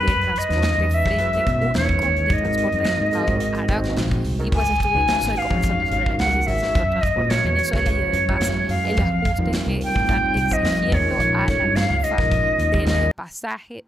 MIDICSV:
0, 0, Header, 1, 6, 480
1, 0, Start_track
1, 0, Tempo, 556586
1, 65, Time_signature, 4, 2, 24, 8
1, 11310, End_track
2, 0, Start_track
2, 0, Title_t, "Flute"
2, 0, Program_c, 0, 73
2, 0, Note_on_c, 0, 71, 94
2, 328, Note_on_c, 0, 75, 114
2, 340, Note_off_c, 0, 71, 0
2, 809, Note_on_c, 0, 76, 98
2, 822, Note_off_c, 0, 75, 0
2, 1517, Note_off_c, 0, 76, 0
2, 1522, Note_on_c, 0, 73, 96
2, 2009, Note_on_c, 0, 75, 91
2, 2022, Note_off_c, 0, 73, 0
2, 3436, Note_off_c, 0, 75, 0
2, 3925, Note_on_c, 0, 80, 95
2, 4138, Note_off_c, 0, 80, 0
2, 4161, Note_on_c, 0, 80, 111
2, 4637, Note_on_c, 0, 77, 95
2, 4650, Note_off_c, 0, 80, 0
2, 5333, Note_off_c, 0, 77, 0
2, 5338, Note_on_c, 0, 78, 86
2, 5575, Note_on_c, 0, 76, 88
2, 5588, Note_off_c, 0, 78, 0
2, 6047, Note_on_c, 0, 75, 92
2, 6059, Note_off_c, 0, 76, 0
2, 6292, Note_on_c, 0, 73, 87
2, 6305, Note_off_c, 0, 75, 0
2, 6664, Note_off_c, 0, 73, 0
2, 6678, Note_on_c, 0, 73, 82
2, 7472, Note_off_c, 0, 73, 0
2, 7499, Note_on_c, 0, 77, 83
2, 8193, Note_off_c, 0, 77, 0
2, 8484, Note_on_c, 0, 79, 93
2, 9079, Note_on_c, 0, 75, 93
2, 9092, Note_off_c, 0, 79, 0
2, 9432, Note_on_c, 0, 73, 82
2, 9445, Note_off_c, 0, 75, 0
2, 9895, Note_off_c, 0, 73, 0
2, 9901, Note_on_c, 0, 73, 88
2, 10138, Note_on_c, 0, 77, 103
2, 10151, Note_off_c, 0, 73, 0
2, 10378, Note_on_c, 0, 75, 97
2, 10391, Note_off_c, 0, 77, 0
2, 11099, Note_off_c, 0, 75, 0
2, 11106, Note_on_c, 0, 75, 84
2, 11310, Note_off_c, 0, 75, 0
2, 11310, End_track
3, 0, Start_track
3, 0, Title_t, "Tine electric piano"
3, 0, Program_c, 1, 4
3, 420, Note_on_c, 1, 56, 68
3, 424, Note_on_c, 1, 61, 64
3, 424, Note_on_c, 1, 63, 70
3, 428, Note_on_c, 1, 64, 65
3, 431, Note_on_c, 1, 71, 85
3, 982, Note_off_c, 1, 56, 0
3, 984, Note_off_c, 1, 63, 0
3, 985, Note_off_c, 1, 61, 0
3, 986, Note_off_c, 1, 64, 0
3, 988, Note_off_c, 1, 71, 0
3, 1016, Note_on_c, 1, 56, 81
3, 1016, Note_on_c, 1, 66, 67
3, 1017, Note_on_c, 1, 61, 73
3, 1019, Note_on_c, 1, 64, 79
3, 1022, Note_on_c, 1, 71, 97
3, 1471, Note_off_c, 1, 56, 0
3, 1471, Note_off_c, 1, 61, 0
3, 1471, Note_off_c, 1, 66, 0
3, 1472, Note_off_c, 1, 64, 0
3, 1474, Note_off_c, 1, 71, 0
3, 1498, Note_on_c, 1, 61, 60
3, 1499, Note_on_c, 1, 56, 65
3, 1502, Note_on_c, 1, 63, 66
3, 1502, Note_on_c, 1, 64, 57
3, 1506, Note_on_c, 1, 71, 66
3, 1981, Note_off_c, 1, 61, 0
3, 1982, Note_off_c, 1, 56, 0
3, 1983, Note_off_c, 1, 63, 0
3, 1983, Note_off_c, 1, 64, 0
3, 1985, Note_off_c, 1, 71, 0
3, 2103, Note_on_c, 1, 60, 65
3, 2103, Note_on_c, 1, 63, 64
3, 2104, Note_on_c, 1, 56, 66
3, 2106, Note_on_c, 1, 66, 60
3, 2109, Note_on_c, 1, 70, 74
3, 2664, Note_off_c, 1, 56, 0
3, 2664, Note_off_c, 1, 60, 0
3, 2664, Note_off_c, 1, 63, 0
3, 2665, Note_off_c, 1, 66, 0
3, 2667, Note_off_c, 1, 70, 0
3, 2694, Note_on_c, 1, 56, 96
3, 2695, Note_on_c, 1, 60, 80
3, 2700, Note_on_c, 1, 63, 71
3, 2701, Note_on_c, 1, 66, 72
3, 2703, Note_on_c, 1, 70, 93
3, 3150, Note_off_c, 1, 56, 0
3, 3150, Note_off_c, 1, 60, 0
3, 3153, Note_off_c, 1, 63, 0
3, 3153, Note_off_c, 1, 66, 0
3, 3154, Note_off_c, 1, 70, 0
3, 3172, Note_on_c, 1, 56, 73
3, 3177, Note_on_c, 1, 60, 69
3, 3182, Note_on_c, 1, 63, 63
3, 3184, Note_on_c, 1, 66, 67
3, 3184, Note_on_c, 1, 72, 85
3, 3744, Note_off_c, 1, 56, 0
3, 3746, Note_off_c, 1, 60, 0
3, 3749, Note_off_c, 1, 63, 0
3, 3750, Note_off_c, 1, 66, 0
3, 3750, Note_off_c, 1, 72, 0
3, 3784, Note_on_c, 1, 56, 75
3, 3789, Note_on_c, 1, 60, 73
3, 3791, Note_on_c, 1, 63, 73
3, 3791, Note_on_c, 1, 66, 77
3, 3796, Note_on_c, 1, 70, 89
3, 3901, Note_off_c, 1, 56, 0
3, 3903, Note_off_c, 1, 60, 0
3, 3905, Note_off_c, 1, 63, 0
3, 3905, Note_off_c, 1, 66, 0
3, 3907, Note_off_c, 1, 70, 0
3, 4261, Note_on_c, 1, 56, 59
3, 4264, Note_on_c, 1, 61, 57
3, 4268, Note_on_c, 1, 63, 63
3, 4269, Note_on_c, 1, 66, 54
3, 4272, Note_on_c, 1, 71, 68
3, 4713, Note_off_c, 1, 56, 0
3, 4714, Note_off_c, 1, 61, 0
3, 4717, Note_off_c, 1, 63, 0
3, 4717, Note_off_c, 1, 66, 0
3, 4719, Note_off_c, 1, 71, 0
3, 4737, Note_on_c, 1, 56, 68
3, 4739, Note_on_c, 1, 61, 67
3, 4741, Note_on_c, 1, 63, 57
3, 4744, Note_on_c, 1, 66, 62
3, 4747, Note_on_c, 1, 73, 80
3, 5191, Note_off_c, 1, 56, 0
3, 5192, Note_off_c, 1, 61, 0
3, 5193, Note_off_c, 1, 63, 0
3, 5195, Note_off_c, 1, 66, 0
3, 5196, Note_off_c, 1, 73, 0
3, 5221, Note_on_c, 1, 56, 70
3, 5226, Note_on_c, 1, 61, 56
3, 5227, Note_on_c, 1, 63, 64
3, 5229, Note_on_c, 1, 66, 63
3, 5231, Note_on_c, 1, 70, 80
3, 5673, Note_off_c, 1, 56, 0
3, 5676, Note_off_c, 1, 61, 0
3, 5676, Note_off_c, 1, 63, 0
3, 5677, Note_off_c, 1, 66, 0
3, 5678, Note_off_c, 1, 70, 0
3, 5702, Note_on_c, 1, 56, 57
3, 5705, Note_on_c, 1, 61, 59
3, 5710, Note_on_c, 1, 63, 64
3, 5711, Note_on_c, 1, 66, 62
3, 5714, Note_on_c, 1, 73, 68
3, 5820, Note_off_c, 1, 56, 0
3, 5821, Note_off_c, 1, 61, 0
3, 5824, Note_off_c, 1, 63, 0
3, 5824, Note_off_c, 1, 66, 0
3, 5826, Note_off_c, 1, 73, 0
3, 6184, Note_on_c, 1, 56, 66
3, 6187, Note_on_c, 1, 61, 61
3, 6192, Note_on_c, 1, 66, 61
3, 6193, Note_on_c, 1, 64, 63
3, 6196, Note_on_c, 1, 71, 72
3, 6634, Note_off_c, 1, 56, 0
3, 6635, Note_off_c, 1, 61, 0
3, 6638, Note_off_c, 1, 64, 0
3, 6638, Note_off_c, 1, 66, 0
3, 6640, Note_off_c, 1, 71, 0
3, 6668, Note_on_c, 1, 56, 74
3, 6669, Note_on_c, 1, 61, 61
3, 6673, Note_on_c, 1, 64, 64
3, 6676, Note_on_c, 1, 66, 62
3, 6678, Note_on_c, 1, 71, 74
3, 7116, Note_off_c, 1, 56, 0
3, 7117, Note_off_c, 1, 61, 0
3, 7119, Note_off_c, 1, 64, 0
3, 7120, Note_off_c, 1, 66, 0
3, 7121, Note_off_c, 1, 71, 0
3, 7145, Note_on_c, 1, 61, 69
3, 7146, Note_on_c, 1, 56, 71
3, 7150, Note_on_c, 1, 66, 61
3, 7151, Note_on_c, 1, 64, 68
3, 7152, Note_on_c, 1, 73, 76
3, 7594, Note_off_c, 1, 61, 0
3, 7595, Note_off_c, 1, 56, 0
3, 7597, Note_off_c, 1, 64, 0
3, 7597, Note_off_c, 1, 66, 0
3, 7598, Note_off_c, 1, 73, 0
3, 7620, Note_on_c, 1, 61, 61
3, 7621, Note_on_c, 1, 56, 67
3, 7627, Note_on_c, 1, 64, 54
3, 7627, Note_on_c, 1, 66, 59
3, 7628, Note_on_c, 1, 71, 74
3, 7738, Note_off_c, 1, 61, 0
3, 7739, Note_off_c, 1, 56, 0
3, 7742, Note_off_c, 1, 64, 0
3, 7742, Note_off_c, 1, 66, 0
3, 7742, Note_off_c, 1, 71, 0
3, 8094, Note_on_c, 1, 55, 79
3, 8096, Note_on_c, 1, 63, 76
3, 8098, Note_on_c, 1, 60, 73
3, 8102, Note_on_c, 1, 65, 73
3, 8103, Note_on_c, 1, 70, 84
3, 8548, Note_off_c, 1, 55, 0
3, 8549, Note_off_c, 1, 63, 0
3, 8551, Note_off_c, 1, 60, 0
3, 8553, Note_off_c, 1, 65, 0
3, 8553, Note_off_c, 1, 70, 0
3, 8576, Note_on_c, 1, 60, 64
3, 8578, Note_on_c, 1, 55, 69
3, 8580, Note_on_c, 1, 63, 63
3, 8582, Note_on_c, 1, 65, 65
3, 8584, Note_on_c, 1, 67, 72
3, 9030, Note_off_c, 1, 55, 0
3, 9030, Note_off_c, 1, 60, 0
3, 9031, Note_off_c, 1, 63, 0
3, 9032, Note_off_c, 1, 65, 0
3, 9034, Note_off_c, 1, 67, 0
3, 9057, Note_on_c, 1, 55, 63
3, 9060, Note_on_c, 1, 60, 64
3, 9062, Note_on_c, 1, 63, 59
3, 9065, Note_on_c, 1, 65, 64
3, 9066, Note_on_c, 1, 72, 80
3, 9403, Note_off_c, 1, 63, 0
3, 9407, Note_off_c, 1, 65, 0
3, 9407, Note_on_c, 1, 56, 78
3, 9410, Note_on_c, 1, 61, 72
3, 9414, Note_on_c, 1, 63, 69
3, 9416, Note_off_c, 1, 55, 0
3, 9418, Note_off_c, 1, 60, 0
3, 9418, Note_on_c, 1, 65, 73
3, 9419, Note_on_c, 1, 70, 85
3, 9421, Note_off_c, 1, 72, 0
3, 9980, Note_off_c, 1, 56, 0
3, 9981, Note_off_c, 1, 61, 0
3, 9983, Note_off_c, 1, 63, 0
3, 9985, Note_off_c, 1, 65, 0
3, 9986, Note_off_c, 1, 70, 0
3, 10015, Note_on_c, 1, 56, 68
3, 10016, Note_on_c, 1, 61, 58
3, 10021, Note_on_c, 1, 63, 57
3, 10023, Note_on_c, 1, 73, 73
3, 10024, Note_on_c, 1, 65, 58
3, 10469, Note_off_c, 1, 56, 0
3, 10469, Note_off_c, 1, 61, 0
3, 10471, Note_off_c, 1, 63, 0
3, 10473, Note_off_c, 1, 65, 0
3, 10473, Note_off_c, 1, 73, 0
3, 10505, Note_on_c, 1, 61, 63
3, 10506, Note_on_c, 1, 56, 66
3, 10508, Note_on_c, 1, 63, 68
3, 10510, Note_on_c, 1, 65, 66
3, 10511, Note_on_c, 1, 70, 83
3, 10954, Note_off_c, 1, 56, 0
3, 10954, Note_off_c, 1, 61, 0
3, 10955, Note_off_c, 1, 63, 0
3, 10956, Note_off_c, 1, 65, 0
3, 10956, Note_off_c, 1, 70, 0
3, 10983, Note_on_c, 1, 61, 63
3, 10984, Note_on_c, 1, 56, 71
3, 10986, Note_on_c, 1, 63, 59
3, 10987, Note_on_c, 1, 65, 61
3, 10990, Note_on_c, 1, 70, 75
3, 11310, Note_off_c, 1, 56, 0
3, 11310, Note_off_c, 1, 61, 0
3, 11310, Note_off_c, 1, 63, 0
3, 11310, Note_off_c, 1, 65, 0
3, 11310, Note_off_c, 1, 70, 0
3, 11310, End_track
4, 0, Start_track
4, 0, Title_t, "Fingered electric bass"
4, 0, Program_c, 2, 33
4, 67, Note_on_c, 2, 42, 78
4, 257, Note_off_c, 2, 42, 0
4, 431, Note_on_c, 2, 40, 84
4, 622, Note_off_c, 2, 40, 0
4, 671, Note_on_c, 2, 40, 91
4, 863, Note_off_c, 2, 40, 0
4, 911, Note_on_c, 2, 42, 77
4, 1193, Note_off_c, 2, 42, 0
4, 1264, Note_on_c, 2, 47, 89
4, 1456, Note_off_c, 2, 47, 0
4, 1516, Note_on_c, 2, 40, 80
4, 1703, Note_off_c, 2, 40, 0
4, 1751, Note_on_c, 2, 39, 73
4, 1940, Note_off_c, 2, 39, 0
4, 1984, Note_on_c, 2, 44, 83
4, 2276, Note_off_c, 2, 44, 0
4, 2356, Note_on_c, 2, 42, 69
4, 2444, Note_off_c, 2, 42, 0
4, 2590, Note_on_c, 2, 44, 72
4, 2782, Note_off_c, 2, 44, 0
4, 2830, Note_on_c, 2, 44, 70
4, 3174, Note_off_c, 2, 44, 0
4, 3179, Note_on_c, 2, 32, 73
4, 3397, Note_off_c, 2, 32, 0
4, 3421, Note_on_c, 2, 34, 73
4, 3638, Note_off_c, 2, 34, 0
4, 3657, Note_on_c, 2, 36, 67
4, 3876, Note_off_c, 2, 36, 0
4, 3898, Note_on_c, 2, 37, 88
4, 4092, Note_off_c, 2, 37, 0
4, 4266, Note_on_c, 2, 37, 78
4, 4358, Note_off_c, 2, 37, 0
4, 4509, Note_on_c, 2, 32, 69
4, 4600, Note_off_c, 2, 32, 0
4, 4743, Note_on_c, 2, 41, 76
4, 4938, Note_off_c, 2, 41, 0
4, 5094, Note_on_c, 2, 32, 86
4, 5199, Note_off_c, 2, 32, 0
4, 5333, Note_on_c, 2, 37, 80
4, 5529, Note_off_c, 2, 37, 0
4, 5574, Note_on_c, 2, 32, 80
4, 5678, Note_off_c, 2, 32, 0
4, 5825, Note_on_c, 2, 42, 90
4, 6016, Note_off_c, 2, 42, 0
4, 6182, Note_on_c, 2, 46, 77
4, 6377, Note_off_c, 2, 46, 0
4, 6420, Note_on_c, 2, 40, 85
4, 6514, Note_off_c, 2, 40, 0
4, 6673, Note_on_c, 2, 37, 85
4, 6863, Note_off_c, 2, 37, 0
4, 7011, Note_on_c, 2, 42, 72
4, 7207, Note_off_c, 2, 42, 0
4, 7246, Note_on_c, 2, 42, 88
4, 7444, Note_off_c, 2, 42, 0
4, 7493, Note_on_c, 2, 42, 92
4, 7688, Note_off_c, 2, 42, 0
4, 7742, Note_on_c, 2, 41, 89
4, 7934, Note_off_c, 2, 41, 0
4, 8093, Note_on_c, 2, 41, 83
4, 8190, Note_off_c, 2, 41, 0
4, 8334, Note_on_c, 2, 36, 84
4, 8431, Note_off_c, 2, 36, 0
4, 8583, Note_on_c, 2, 45, 77
4, 8777, Note_off_c, 2, 45, 0
4, 8931, Note_on_c, 2, 36, 84
4, 9036, Note_off_c, 2, 36, 0
4, 9169, Note_on_c, 2, 41, 82
4, 9365, Note_off_c, 2, 41, 0
4, 9418, Note_on_c, 2, 39, 80
4, 9520, Note_off_c, 2, 39, 0
4, 9647, Note_on_c, 2, 34, 93
4, 9844, Note_off_c, 2, 34, 0
4, 10017, Note_on_c, 2, 43, 76
4, 10212, Note_off_c, 2, 43, 0
4, 10262, Note_on_c, 2, 37, 81
4, 10355, Note_off_c, 2, 37, 0
4, 10506, Note_on_c, 2, 34, 87
4, 10698, Note_off_c, 2, 34, 0
4, 10853, Note_on_c, 2, 39, 87
4, 11048, Note_off_c, 2, 39, 0
4, 11086, Note_on_c, 2, 39, 91
4, 11283, Note_off_c, 2, 39, 0
4, 11310, End_track
5, 0, Start_track
5, 0, Title_t, "Muted fingered electric bass strokes"
5, 4379, Note_on_c, 9, 29, 34
5, 4465, Note_off_c, 9, 29, 0
5, 8210, Note_on_c, 9, 29, 33
5, 8296, Note_off_c, 9, 29, 0
5, 11310, End_track
6, 0, Start_track
6, 0, Title_t, "Drums"
6, 65, Note_on_c, 9, 42, 78
6, 66, Note_on_c, 9, 36, 96
6, 151, Note_off_c, 9, 42, 0
6, 152, Note_off_c, 9, 36, 0
6, 193, Note_on_c, 9, 42, 35
6, 279, Note_off_c, 9, 42, 0
6, 308, Note_on_c, 9, 42, 59
6, 394, Note_off_c, 9, 42, 0
6, 435, Note_on_c, 9, 42, 34
6, 443, Note_on_c, 9, 38, 34
6, 521, Note_off_c, 9, 42, 0
6, 529, Note_off_c, 9, 38, 0
6, 538, Note_on_c, 9, 42, 74
6, 546, Note_on_c, 9, 38, 105
6, 624, Note_off_c, 9, 42, 0
6, 632, Note_off_c, 9, 38, 0
6, 783, Note_on_c, 9, 42, 52
6, 869, Note_off_c, 9, 42, 0
6, 905, Note_on_c, 9, 42, 40
6, 911, Note_on_c, 9, 36, 77
6, 913, Note_on_c, 9, 38, 35
6, 992, Note_off_c, 9, 42, 0
6, 997, Note_off_c, 9, 36, 0
6, 999, Note_off_c, 9, 38, 0
6, 1021, Note_on_c, 9, 42, 76
6, 1107, Note_off_c, 9, 42, 0
6, 1147, Note_on_c, 9, 42, 36
6, 1233, Note_off_c, 9, 42, 0
6, 1265, Note_on_c, 9, 36, 74
6, 1265, Note_on_c, 9, 42, 53
6, 1351, Note_off_c, 9, 36, 0
6, 1351, Note_off_c, 9, 42, 0
6, 1392, Note_on_c, 9, 42, 32
6, 1478, Note_off_c, 9, 42, 0
6, 1502, Note_on_c, 9, 42, 74
6, 1510, Note_on_c, 9, 38, 96
6, 1588, Note_off_c, 9, 42, 0
6, 1596, Note_off_c, 9, 38, 0
6, 1626, Note_on_c, 9, 42, 35
6, 1630, Note_on_c, 9, 36, 77
6, 1713, Note_off_c, 9, 42, 0
6, 1716, Note_off_c, 9, 36, 0
6, 1739, Note_on_c, 9, 42, 52
6, 1825, Note_off_c, 9, 42, 0
6, 1867, Note_on_c, 9, 42, 32
6, 1953, Note_off_c, 9, 42, 0
6, 1981, Note_on_c, 9, 42, 73
6, 1984, Note_on_c, 9, 36, 106
6, 2067, Note_off_c, 9, 42, 0
6, 2070, Note_off_c, 9, 36, 0
6, 2109, Note_on_c, 9, 42, 38
6, 2196, Note_off_c, 9, 42, 0
6, 2221, Note_on_c, 9, 42, 57
6, 2307, Note_off_c, 9, 42, 0
6, 2348, Note_on_c, 9, 42, 35
6, 2435, Note_off_c, 9, 42, 0
6, 2453, Note_on_c, 9, 42, 81
6, 2461, Note_on_c, 9, 38, 102
6, 2539, Note_off_c, 9, 42, 0
6, 2547, Note_off_c, 9, 38, 0
6, 2697, Note_on_c, 9, 42, 59
6, 2784, Note_off_c, 9, 42, 0
6, 2822, Note_on_c, 9, 42, 37
6, 2827, Note_on_c, 9, 36, 80
6, 2908, Note_off_c, 9, 42, 0
6, 2913, Note_off_c, 9, 36, 0
6, 2935, Note_on_c, 9, 42, 80
6, 3021, Note_off_c, 9, 42, 0
6, 3059, Note_on_c, 9, 42, 39
6, 3146, Note_off_c, 9, 42, 0
6, 3176, Note_on_c, 9, 42, 54
6, 3180, Note_on_c, 9, 36, 75
6, 3262, Note_off_c, 9, 42, 0
6, 3267, Note_off_c, 9, 36, 0
6, 3308, Note_on_c, 9, 42, 39
6, 3316, Note_on_c, 9, 38, 35
6, 3394, Note_off_c, 9, 42, 0
6, 3402, Note_off_c, 9, 38, 0
6, 3419, Note_on_c, 9, 42, 72
6, 3427, Note_on_c, 9, 38, 91
6, 3505, Note_off_c, 9, 42, 0
6, 3513, Note_off_c, 9, 38, 0
6, 3545, Note_on_c, 9, 42, 41
6, 3548, Note_on_c, 9, 36, 79
6, 3631, Note_off_c, 9, 42, 0
6, 3634, Note_off_c, 9, 36, 0
6, 3661, Note_on_c, 9, 46, 63
6, 3747, Note_off_c, 9, 46, 0
6, 3790, Note_on_c, 9, 42, 37
6, 3876, Note_off_c, 9, 42, 0
6, 3899, Note_on_c, 9, 49, 96
6, 3901, Note_on_c, 9, 36, 102
6, 3985, Note_off_c, 9, 49, 0
6, 3987, Note_off_c, 9, 36, 0
6, 4141, Note_on_c, 9, 36, 75
6, 4142, Note_on_c, 9, 42, 59
6, 4227, Note_off_c, 9, 36, 0
6, 4228, Note_off_c, 9, 42, 0
6, 4379, Note_on_c, 9, 42, 70
6, 4387, Note_on_c, 9, 38, 103
6, 4465, Note_off_c, 9, 42, 0
6, 4473, Note_off_c, 9, 38, 0
6, 4520, Note_on_c, 9, 38, 32
6, 4607, Note_off_c, 9, 38, 0
6, 4621, Note_on_c, 9, 46, 62
6, 4707, Note_off_c, 9, 46, 0
6, 4748, Note_on_c, 9, 36, 84
6, 4834, Note_off_c, 9, 36, 0
6, 4856, Note_on_c, 9, 42, 73
6, 4861, Note_on_c, 9, 36, 84
6, 4943, Note_off_c, 9, 42, 0
6, 4947, Note_off_c, 9, 36, 0
6, 5100, Note_on_c, 9, 42, 51
6, 5187, Note_off_c, 9, 42, 0
6, 5229, Note_on_c, 9, 36, 71
6, 5315, Note_off_c, 9, 36, 0
6, 5338, Note_on_c, 9, 42, 71
6, 5346, Note_on_c, 9, 38, 83
6, 5424, Note_off_c, 9, 42, 0
6, 5432, Note_off_c, 9, 38, 0
6, 5586, Note_on_c, 9, 46, 63
6, 5672, Note_off_c, 9, 46, 0
6, 5714, Note_on_c, 9, 38, 34
6, 5801, Note_off_c, 9, 38, 0
6, 5823, Note_on_c, 9, 42, 76
6, 5824, Note_on_c, 9, 36, 109
6, 5909, Note_off_c, 9, 42, 0
6, 5910, Note_off_c, 9, 36, 0
6, 6063, Note_on_c, 9, 42, 62
6, 6064, Note_on_c, 9, 36, 78
6, 6149, Note_off_c, 9, 42, 0
6, 6150, Note_off_c, 9, 36, 0
6, 6297, Note_on_c, 9, 42, 82
6, 6304, Note_on_c, 9, 38, 102
6, 6383, Note_off_c, 9, 42, 0
6, 6391, Note_off_c, 9, 38, 0
6, 6542, Note_on_c, 9, 42, 61
6, 6628, Note_off_c, 9, 42, 0
6, 6669, Note_on_c, 9, 36, 76
6, 6674, Note_on_c, 9, 38, 32
6, 6756, Note_off_c, 9, 36, 0
6, 6760, Note_off_c, 9, 38, 0
6, 6775, Note_on_c, 9, 42, 80
6, 6781, Note_on_c, 9, 36, 85
6, 6861, Note_off_c, 9, 42, 0
6, 6868, Note_off_c, 9, 36, 0
6, 7015, Note_on_c, 9, 42, 55
6, 7101, Note_off_c, 9, 42, 0
6, 7147, Note_on_c, 9, 36, 68
6, 7234, Note_off_c, 9, 36, 0
6, 7251, Note_on_c, 9, 42, 78
6, 7259, Note_on_c, 9, 38, 95
6, 7338, Note_off_c, 9, 42, 0
6, 7345, Note_off_c, 9, 38, 0
6, 7494, Note_on_c, 9, 46, 68
6, 7580, Note_off_c, 9, 46, 0
6, 7734, Note_on_c, 9, 42, 77
6, 7741, Note_on_c, 9, 36, 99
6, 7820, Note_off_c, 9, 42, 0
6, 7827, Note_off_c, 9, 36, 0
6, 7978, Note_on_c, 9, 42, 60
6, 7980, Note_on_c, 9, 36, 80
6, 8064, Note_off_c, 9, 42, 0
6, 8067, Note_off_c, 9, 36, 0
6, 8217, Note_on_c, 9, 42, 81
6, 8224, Note_on_c, 9, 38, 92
6, 8303, Note_off_c, 9, 42, 0
6, 8311, Note_off_c, 9, 38, 0
6, 8459, Note_on_c, 9, 46, 68
6, 8546, Note_off_c, 9, 46, 0
6, 8587, Note_on_c, 9, 36, 79
6, 8673, Note_off_c, 9, 36, 0
6, 8699, Note_on_c, 9, 42, 77
6, 8700, Note_on_c, 9, 36, 84
6, 8785, Note_off_c, 9, 42, 0
6, 8787, Note_off_c, 9, 36, 0
6, 8943, Note_on_c, 9, 42, 58
6, 9029, Note_off_c, 9, 42, 0
6, 9067, Note_on_c, 9, 36, 67
6, 9153, Note_off_c, 9, 36, 0
6, 9181, Note_on_c, 9, 42, 67
6, 9189, Note_on_c, 9, 38, 87
6, 9267, Note_off_c, 9, 42, 0
6, 9275, Note_off_c, 9, 38, 0
6, 9419, Note_on_c, 9, 46, 67
6, 9420, Note_on_c, 9, 36, 92
6, 9505, Note_off_c, 9, 46, 0
6, 9506, Note_off_c, 9, 36, 0
6, 9659, Note_on_c, 9, 42, 67
6, 9745, Note_off_c, 9, 42, 0
6, 9900, Note_on_c, 9, 36, 84
6, 9901, Note_on_c, 9, 42, 59
6, 9909, Note_on_c, 9, 38, 36
6, 9986, Note_off_c, 9, 36, 0
6, 9988, Note_off_c, 9, 42, 0
6, 9995, Note_off_c, 9, 38, 0
6, 10144, Note_on_c, 9, 42, 81
6, 10151, Note_on_c, 9, 38, 102
6, 10230, Note_off_c, 9, 42, 0
6, 10238, Note_off_c, 9, 38, 0
6, 10382, Note_on_c, 9, 42, 66
6, 10468, Note_off_c, 9, 42, 0
6, 10506, Note_on_c, 9, 36, 84
6, 10515, Note_on_c, 9, 38, 35
6, 10592, Note_off_c, 9, 36, 0
6, 10601, Note_off_c, 9, 38, 0
6, 10620, Note_on_c, 9, 42, 78
6, 10621, Note_on_c, 9, 36, 92
6, 10707, Note_off_c, 9, 36, 0
6, 10707, Note_off_c, 9, 42, 0
6, 10860, Note_on_c, 9, 42, 55
6, 10946, Note_off_c, 9, 42, 0
6, 10986, Note_on_c, 9, 36, 78
6, 11072, Note_off_c, 9, 36, 0
6, 11095, Note_on_c, 9, 42, 80
6, 11102, Note_on_c, 9, 38, 93
6, 11181, Note_off_c, 9, 42, 0
6, 11189, Note_off_c, 9, 38, 0
6, 11310, End_track
0, 0, End_of_file